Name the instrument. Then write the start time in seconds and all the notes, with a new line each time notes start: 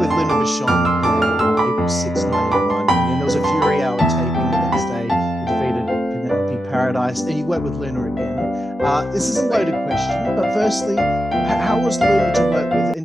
upright piano
Already playing: F2 A3 D4 A4 F5 A5
0.10 A5 C6
0.29 A3 D4 A4 A5 D6
0.68 F2 D6 F6
0.85 C6 E6
1.03 A3 D4 A4 A5 D6
1.22 D6 F6
1.39 A3 D4 A4 C6 E6
1.57 B5 D6
1.78 F2
2.15 G3 D4 B4
2.33 A5 C6
2.52 G3 D4 B4 B5 D6
2.70 A5 C6
2.88 F2 G5 B5
3.27 G3 D4 B4
3.44 A5 C6
3.62 G3 D4 B4 G5 B5
3.99 E2 E5 A5
4.34 G3 C4 G4 E5 G5
4.53 F5 A5
4.72 G3 C4 G4 G5 B5
5.10 F2 F5 A5
5.47 A3 C4 F4 E5 G5
5.88 A3 C4 F4 C5 F5
6.29 G2 B4 D5
6.73 G3 B3 D4
7.17 G3 B3 D4
7.56 D2
7.96 G3 B3 D4
8.17 C5 E5
8.38 G3 B3 D4 D5 F5
8.80 C2 G4 C5
9.19 G3 C4 E4
9.35 B4 D5
9.54 G3 C4 E4 C5 E5
9.72 D5 F5
9.91 C2 E5 G5
10.09 D5 F5
10.25 G3 C4 E4 C5 E5
10.43 D5 F5
10.62 G3 C4 E4 E5 G5
10.80 C5 E5
10.97 D2 D5 F5
11.31 F3 B3 F4 E5 G5
11.49 F5 A5
11.67 F3 B3 F4 E5 G5
11.86 C5 E5
12.01 D2 D5 F5
12.19 C5 E5
12.34 F3 B3 F4 B4 D5
12.52 C5 E5
12.71 F3 B3 F4 D5 F5